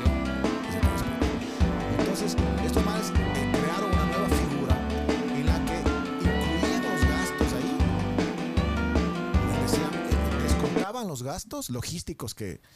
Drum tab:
RD |x--x--x--x--x--x--x--x--|x--x--x--x--x--x--x--x--|x--x--x--x--x--x--x--x--|x--x--x--x--x--x--x--x--|
SD |------o-----o-----o-----|o-----o--o--o-----o-----|o-----o-----------o-----|---o--o-----o-----o-----|
BD |o-----------o-----o-----|o-----------o-----o-----|o-----------o-----o-----|o-----------o-----o-----|

RD |x--x--x--x--x--x--x--x--|x--x--x--x--x--x--x--x--|x--x--x--x--x--x--------|
SD |------o-----o-----o-----|o-----o--o--------o-----|o--o--o-----------o-o-o-|
BD |o-----------o-----o-----|o-----------o-----o-----|o-----------o-----o-----|